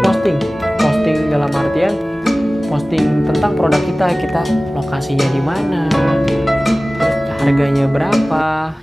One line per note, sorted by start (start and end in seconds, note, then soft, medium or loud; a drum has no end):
0.04 2.94 A1 medium
0.04 2.94 A2 medium
0.04 1.15 E4 soft
0.04 1.49 E4 medium
0.04 0.62 C#5 medium
0.04 kick medium
0.04 closed hi-hat soft
0.41 3.35 A4 medium
0.41 kick medium
0.41 closed hi-hat soft
0.62 0.80 E5 medium
0.78 2.25 A3 soft
0.78 1.55 D#5 medium
0.78 cross-stick medium
0.78 closed hi-hat medium
1.15 2.61 E4 soft
1.15 closed hi-hat soft
1.52 2.94 E3 medium
1.52 2.96 E4 soft
1.52 2.60 C#5 medium
1.52 closed hi-hat medium
1.89 closed hi-hat soft
2.25 3.71 A3 medium
2.25 2.94 C#4 medium
2.25 cross-stick medium
2.25 closed hi-hat medium
2.62 2.94 E4 medium
2.62 closed hi-hat soft
2.97 5.88 D2 medium
2.97 5.18 D3 medium
2.97 4.08 F#4 medium
2.97 kick medium
2.97 closed hi-hat medium
3.35 5.88 A4 medium
3.35 kick medium
3.35 closed hi-hat soft
3.71 5.92 F#3 soft
3.71 cross-stick medium
3.71 closed hi-hat medium
4.09 5.89 F#4 soft
4.09 closed hi-hat soft
4.45 5.89 A2 medium
4.45 closed hi-hat medium
4.82 closed hi-hat soft
5.18 5.56 E3 medium
5.18 cross-stick medium
5.18 closed hi-hat medium
5.55 5.92 D3 medium
5.55 closed hi-hat soft
5.91 8.41 C#2 medium
5.91 7.39 C#3 medium
5.91 7.35 E4 medium
5.91 7.00 E4 medium
5.91 5.99 C#5 medium
5.91 kick medium
5.91 closed hi-hat medium
5.97 6.05 B4 medium
6.07 6.45 C#5 medium
6.28 8.41 A4 medium
6.28 kick medium
6.28 closed hi-hat soft
6.47 6.99 E5 medium
6.65 8.11 A3 medium
6.65 cross-stick medium
6.65 closed hi-hat medium
7.00 8.41 E4 medium
7.00 8.41 C#5 medium
7.00 8.41 E5 medium
7.00 closed hi-hat soft
7.38 8.41 C#3 medium
7.38 closed hi-hat medium
7.75 closed hi-hat soft
8.12 8.41 A3 medium
8.12 8.41 C#4 medium
8.12 cross-stick medium
8.12 closed hi-hat medium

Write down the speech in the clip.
posting. Posting dalam artian posting tentang produk kita kita lokasinya di mana terus harganya berapa